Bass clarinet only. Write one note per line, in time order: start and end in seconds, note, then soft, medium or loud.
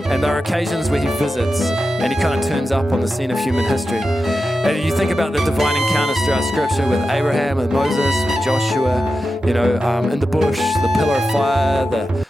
0.03 0.44 D2 medium
0.43 0.67 A2 medium
0.82 1.15 D2 loud
1.37 1.78 E2 medium
1.76 2.00 B2 medium
2.15 2.48 E2 loud
2.70 3.11 E2 loud
3.10 3.34 B2 medium
3.50 3.82 E2 medium
4.03 4.44 E2 loud
4.43 4.67 B2 medium
4.83 5.16 E2 loud
5.36 5.78 D2 loud
5.77 6.01 A2 loud
6.16 6.50 D2 loud
6.71 7.12 E2 loud
7.10 7.35 B2 loud
7.51 7.84 E2 medium
8.06 8.47 D2 loud
8.45 8.69 A2 loud
8.85 9.18 D2 loud
9.40 9.81 E2 loud
9.80 10.04 B2 loud
10.21 10.54 E2 loud
10.75 11.16 D2 medium
11.14 11.38 A2 loud
11.54 11.87 D2 loud
12.10 12.23 E2 medium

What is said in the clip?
And there are occasions where he visits and he kind of turns up on the scene of human history. And you think about the divine encounters throughout Scripture with Abraham, with Moses, with Joshua, you know, um, in the bush, the pillar of fire, the,